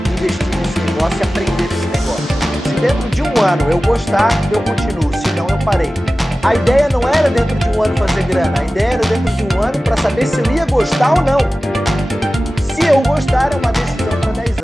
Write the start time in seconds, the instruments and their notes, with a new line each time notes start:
Already playing: string machine F4 C5 A5, riser
0.05 slap bass F1, grand piano F3 A3 E4, clean electric guitar F4, string machine D5, kick, snare, closed hi-hat
0.17 snare, closed hi-hat
0.29 slap bass F2, muted clean electric guitar stroke, snare, closed hi-hat
0.40 slap bass F2, grand piano F3 A3 E4, clean electric guitar D4, kick, snare, closed hi-hat
0.52 slap bass F1, clean electric guitar C4, snare, closed hi-hat
0.64 snare, closed hi-hat
0.76 slap bass F2, grand piano F3 A3 E4, muted clean electric guitar stroke, snare, closed hi-hat
0.88 clean electric guitar E4, snare, closed hi-hat
1.00 slap bass F1, kick, snare, closed hi-hat
1.11 grand piano F3 A3 E4, clean electric guitar G4, snare, closed hi-hat
1.23 slap bass F2, muted clean electric guitar stroke, kick, snare, closed hi-hat
1.35 grand piano F3 A3 E4, clean electric guitar F4, snare, closed hi-hat
1.47 slap bass F1, clean electric guitar D4, grand piano C6, snare, closed hi-hat
1.59 snare, closed hi-hat
1.70 slap bass F2, grand piano F3 A3 E4 E5, muted clean electric guitar stroke, open hi-hat
1.83 clean electric guitar C4, closed hi-hat
1.94 slap bass D2, string machine D3 A3 C4 F4, grand piano A3 C4 D4 F4, clean electric guitar D4, synth pluck F5, kick, closed hi-hat, crash, downlifter
2.06 closed hi-hat
2.18 slap bass D3, muted clean electric guitar stroke, closed hi-hat
2.30 slap bass D3, clean electric guitar C4, synth pluck D5, kick, closed hi-hat
2.42 slap bass D2, synth pluck D5, muted clean electric guitar stroke, snare, clap, closed hi-hat
2.54 clean electric guitar D4, closed hi-hat
2.65 slap bass D3, grand piano A3 C4 D4 F4, clean electric guitar C4, closed hi-hat
2.77 slap bass D3, synth pluck C5, closed hi-hat
2.89 slap bass A1, clean electric guitar A3, synth pluck D5, kick, closed hi-hat
3.01 closed hi-hat
3.13 slap bass D3, muted clean electric guitar stroke, kick, closed hi-hat
3.24 grand piano A3 C4 D4 F4, clean electric guitar D4, synth pluck F5, closed hi-hat
3.36 slap bass D3, synth pluck D5, snare, clap, closed hi-hat
3.48 clean electric guitar C4, closed hi-hat
3.60 slap bass F1, synth pluck F5, muted clean electric guitar stroke, closed hi-hat
3.72 clean electric guitar C4, closed hi-hat
3.83 slap bass G1, string machine G3 A#3, grand piano A#3 D4 F4 G4, clean electric guitar G4, synth pluck F5, kick, closed hi-hat
3.96 closed hi-hat
4.07 slap bass G2, grand piano A#3 D4 F4 G4, muted clean electric guitar stroke, closed hi-hat
4.19 slap bass G2, clean electric guitar C4, synth pluck D5, closed hi-hat
4.31 slap bass G1, synth pluck F5, snare, clap, closed hi-hat
4.43 clean electric guitar D4, closed hi-hat
4.54 slap bass G2, grand piano A#3 D4 F4 G4, clean electric guitar C4, closed hi-hat
4.66 slap bass G2, synth pluck G5, closed hi-hat
4.78 slap bass D2, clean electric guitar A#3, synth pluck F5, kick, closed hi-hat
4.90 closed hi-hat
5.01 slap bass G2, muted clean electric guitar stroke, kick, closed hi-hat
5.13 clean electric guitar D4, synth pluck G5, closed hi-hat
5.25 slap bass G2, synth pluck G5, snare, clap, closed hi-hat
5.37 clean electric guitar C4, closed hi-hat
5.49 slap bass G1, synth pluck F5, muted clean electric guitar stroke, closed hi-hat
5.61 clean electric guitar C4, closed hi-hat
5.72 slap bass F1, string machine C3 F3 A3 E5, grand piano C4 E4 F4 A4, clean electric guitar F4, synth pluck F5, kick, closed hi-hat
5.84 closed hi-hat
5.96 slap bass F2, muted clean electric guitar stroke, closed hi-hat
6.08 slap bass F2, clean electric guitar C4, synth pluck E5, kick, closed hi-hat
6.19 slap bass F1, synth pluck E5, muted clean electric guitar stroke, snare, clap, closed hi-hat
6.31 clean electric guitar D4, closed hi-hat
6.43 slap bass F2, clean electric guitar C4, grand piano C4 E4 F4 C5, closed hi-hat
6.55 slap bass F2, synth pluck D5, closed hi-hat
6.67 slap bass C2, clean electric guitar A3, synth pluck E5, kick, closed hi-hat
6.79 closed hi-hat
6.90 slap bass F2, muted clean electric guitar stroke, kick, closed hi-hat
7.02 grand piano C4 E4 F4 A4, clean electric guitar D4, synth pluck F5, closed hi-hat
7.14 slap bass F2, synth pluck E5, snare, clap, closed hi-hat
7.26 clean electric guitar C4, closed hi-hat
7.37 slap bass G1, synth pluck F5, muted clean electric guitar stroke, closed hi-hat
7.49 clean electric guitar C4, closed hi-hat
7.61 slap bass F1, grand piano C4 E4 F4 C5, clean electric guitar F4, synth pluck F5, kick, closed hi-hat
7.73 closed hi-hat
7.85 slap bass F2, grand piano C4 E4 F4 A4, muted clean electric guitar stroke, closed hi-hat
7.97 slap bass F2, clean electric guitar C4, synth pluck E5, kick, closed hi-hat
8.09 slap bass F1, synth pluck F5, muted clean electric guitar stroke, snare, clap, closed hi-hat
8.21 clean electric guitar D4, closed hi-hat
8.32 slap bass F2, grand piano C4 E4 F4 A4, clean electric guitar C4, closed hi-hat
8.44 slap bass F2, synth pluck G5, closed hi-hat
8.56 slap bass C2, clean electric guitar E4, synth pluck F5, kick, closed hi-hat
8.68 closed hi-hat
8.79 slap bass F2, muted clean electric guitar stroke, kick, closed hi-hat
8.91 clean electric guitar D4, synth pluck G5, closed hi-hat
9.03 slap bass F2, snare, clap, closed hi-hat
9.15 clean electric guitar C4, closed hi-hat
9.27 slap bass C2, synth pluck F5, muted clean electric guitar stroke, open hi-hat
9.39 clean electric guitar C4, closed hi-hat
9.50 slap bass D2, grand piano C4 D4 F4 A4, clean electric guitar D4, string machine D4, synth pluck F5, kick, closed hi-hat
9.62 closed hi-hat
9.74 slap bass D3, muted clean electric guitar stroke, closed hi-hat
9.86 slap bass D3, clean electric guitar C4, synth pluck D5, kick, closed hi-hat
9.98 slap bass D2, synth pluck D5, muted clean electric guitar stroke, snare, clap, closed hi-hat
10.09 clean electric guitar D4, closed hi-hat
10.21 slap bass D3, grand piano C4 D4 F4 A4, clean electric guitar C4, closed hi-hat
10.33 slap bass D3, synth pluck C5, closed hi-hat
10.45 slap bass A1, clean electric guitar A3, synth pluck D5, kick, closed hi-hat
10.57 closed hi-hat
10.68 slap bass D3, muted clean electric guitar stroke, kick, closed hi-hat
10.80 grand piano C4 D4 F4 A4, clean electric guitar D4, synth pluck F5, closed hi-hat
10.92 slap bass D3, synth pluck D5, snare, clap, closed hi-hat
11.04 clean electric guitar C4, closed hi-hat
11.16 slap bass F1, synth pluck F5, muted clean electric guitar stroke, closed hi-hat
11.27 clean electric guitar C4, closed hi-hat
11.39 slap bass G1, string machine D3 G3 A#3 F4, grand piano A#3 D4 F4 G4, clean electric guitar G4, synth pluck F5, kick, closed hi-hat
11.52 closed hi-hat
11.63 slap bass G2, grand piano A#3 D4 F4 G4, muted clean electric guitar stroke, closed hi-hat
11.75 slap bass G2, clean electric guitar C4, synth pluck D5, closed hi-hat
11.87 slap bass G1, synth pluck F5, muted clean electric guitar stroke, snare, clap, closed hi-hat
11.99 clean electric guitar D4, closed hi-hat
12.10 slap bass G2, grand piano A#3 D4 F4 A4, clean electric guitar C4, closed hi-hat
12.22 slap bass G2, synth pluck G5, closed hi-hat
12.34 slap bass D2, clean electric guitar A#3, synth pluck F5, kick, closed hi-hat
12.46 closed hi-hat
12.57 slap bass G2, muted clean electric guitar stroke, kick, closed hi-hat
12.70 clean electric guitar D4, synth pluck G5, closed hi-hat
12.81 slap bass G2, synth pluck G5, snare, clap, closed hi-hat
12.93 clean electric guitar C4, closed hi-hat
13.05 slap bass G1, synth pluck F5, muted clean electric guitar stroke, closed hi-hat
13.17 clean electric guitar C4, closed hi-hat
13.28 slap bass F1, string machine C3 F3 A3 E5, grand piano C4 E4 F4 A4, clean electric guitar F4, synth pluck F5, kick, closed hi-hat
13.40 closed hi-hat
13.52 slap bass F2, muted clean electric guitar stroke, closed hi-hat
13.64 slap bass F2, clean electric guitar C4, synth pluck E5, kick, closed hi-hat
13.76 slap bass F1, synth pluck E5, muted clean electric guitar stroke, snare, clap, closed hi-hat
13.87 clean electric guitar D4, closed hi-hat
13.99 slap bass F2, clean electric guitar C4, grand piano C4 E4 F4 A4, closed hi-hat
14.11 slap bass F2, synth pluck D5, closed hi-hat
14.23 slap bass C2, clean electric guitar A3, synth pluck E5, kick, closed hi-hat
14.35 closed hi-hat
14.46 slap bass F2, muted clean electric guitar stroke, kick, closed hi-hat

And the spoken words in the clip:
investir nesse negócio e aprender esse negócio. Se dentro de um ano eu gostar, eu continuo, se não, eu parei. A ideia não era dentro de um ano fazer grana, a ideia era dentro de um ano para saber se eu ia gostar ou não. Se eu gostar, é uma decisão para 10